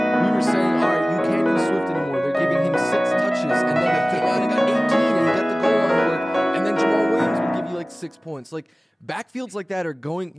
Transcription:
Already playing: B1 A3 B3 D#4 F#4 B4 D#5 F#5
0.13 D#3 A3 B3
0.47 E2 B3 E4 G#4
0.82 G#3 B3 G#4 B4 D#5
1.18 E2 E3 G#3 C#4 E4 G#4 C#5
1.46 B4
1.55 F#2 C#4 F#4 A#4
1.95 F#3 C#4 B4
2.14 C#5
2.35 C#3 F#3 C#4 D#5
2.55 C#5
2.74 B1 D#4 F#4 B4
2.92 C#5
3.11 F#3 B3 D#5
3.31 E5
3.49 D#3 F#3 B3 F#4 B4 D#5
3.76 E5
3.86 B1 B4 D#5 F#5
4.22 A3 B3 D#4 F#4 B4
4.58 D#3 A3 B3 C#5
4.75 D#5
4.91 E2 E4 G#4 C#5
5.18 D#5
5.26 G#3 B3 G#4 B4 E5
5.63 E2 E3 G#3 C#4 E4 G#4 C#5
5.89 A#4
5.98 F#2 E4 F#4 B4
6.34 F#3 C#4 E4 F#4 C#5
6.76 F#2 E3 G#3 C#4 E4 F#4 A#4
7.18 B1 F#2 F#3 B3 D#4 F#4 B4

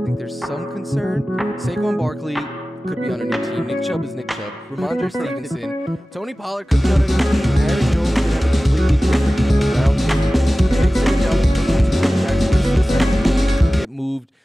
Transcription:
Already playing: B3 E4 G#4 C#5
0.07 B2
0.43 clap
0.91 C#3
1.03 F#3
1.15 C#3
1.27 F#3
1.39 G#3, clap
1.63 B2
1.76 G#3
2.00 B2
2.36 clap
2.84 F#3 A3 E4 F#4 C#5
2.97 B3
3.09 F#3
3.21 B3
3.33 C#4, clap
3.57 E3
3.69 C#4
3.93 E3
4.30 clap
4.78 F#3
4.90 B3
5.02 F#3
5.14 B3
5.26 C#4
5.50 E3
5.63 C#4
5.87 E3
6.71 C#2 C#3 B3 E4 G#4 C#5, kick, ride, tambourine
6.84 F#3, snare, tambourine
6.96 C#3, kick, ride
7.08 C#2 F#3, snare, tambourine
7.19 G#3, snare, clap, ride, tambourine
7.32 snare, tambourine, high conga
7.44 C#2 B2, ride
7.56 G#3, kick, tambourine
7.68 ride, tambourine
7.80 C#2 B2, snare, tambourine
7.92 kick, ride, high conga, low conga
8.04 G#1, snare, tambourine
8.16 snare, clap, ride, tambourine
8.29 snare, tambourine
8.41 C#2, ride
8.53 snare, tambourine, high conga
8.65 C#2 C#3, kick, ride, tambourine
8.77 F#3, ride, tambourine
8.89 C#3, kick, ride
9.01 C#2 F#3, snare, tambourine
9.13 G#3, snare, clap, ride, tambourine
9.25 ride, tambourine, high conga
9.37 C#2 B2, ride
9.50 G#3, kick, tambourine
9.61 ride, tambourine
9.74 C#2 B2, tambourine
9.86 kick, ride, high conga, low conga
9.98 G#1, snare, tambourine
10.10 clap, tambourine
10.22 tambourine
10.34 C#2, snare, ride
10.46 snare, tambourine, high conga
10.58 F#1 F#3 A3 F#4, kick, ride, tambourine
10.71 B3, snare, tambourine
10.82 F#3, kick, ride
10.95 F#1 B3, snare, tambourine
11.06 C#4, snare, clap, ride, tambourine
11.19 snare, tambourine, high conga
11.31 F#1 E3, ride
11.43 C#4, kick, tambourine
11.55 ride, tambourine
11.68 F#1 E3, snare, tambourine
11.79 kick, ride, high conga, low conga
11.92 F#2, snare, tambourine
12.04 snare, clap, ride, tambourine
12.16 snare, tambourine
12.28 F#1, ride
12.40 snare, tambourine, high conga
12.52 F#1 F#3 G#4, kick, ride, tambourine
12.64 B3, ride, tambourine
12.76 F#3, kick, ride
12.89 F#1 B3, snare, tambourine
13.00 C#4, snare, clap, ride, tambourine
13.12 ride, tambourine, high conga
13.25 F#1 E3, snare, ride
13.37 C#4, snare, tambourine
13.48 ride, tambourine
13.60 C#2 E3, kick, tambourine
13.73 ride, high conga, low conga

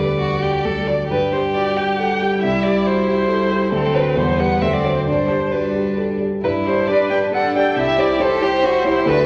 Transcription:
Already playing: D2 G3 B4 D5
0.00 G4
0.20 F#4
0.42 G4
0.65 D2 F#3 A4
0.87 F#4 D5
1.10 G2 G3 G4 B4
1.32 G4 C5
1.53 F#4 D5
1.76 G4 G5
1.98 A4 F#5
2.20 G4 G5
2.42 C2 E4 E5
2.63 G4 D5
2.85 F#4 C5
3.07 G4
3.28 A4
3.51 G4
3.72 D2 F#3 C4 A4
3.94 F#4 B4 C5
4.16 E2 G3 B3 C5
4.38 G4 B4 F#5
4.61 D2 F#3 C4 E5
4.73 D5
4.84 F#4 C5
4.95 C5
5.05 G2 G3 D4 C5
5.28 G4
5.51 G3 D4 F#4 B4
5.75 G4
5.97 A4
6.21 G4
6.43 G2 E4 B4
6.66 D4 G4 C5 D5
6.87 D4 G4 B4 D5
7.10 D4 G4 D5 G5
7.32 D4 G4 A4 D5 F#5
7.55 D4 G4 D5 G5
7.76 C2 E4 G4 E5
7.97 E4 G4 C5 D5
8.20 E4 G4 A4 C5
8.41 E4 G4 C5
8.63 E4 F#4 G4 C5
8.85 E4 G4 C5
9.06 D2 D4 F#4 B4

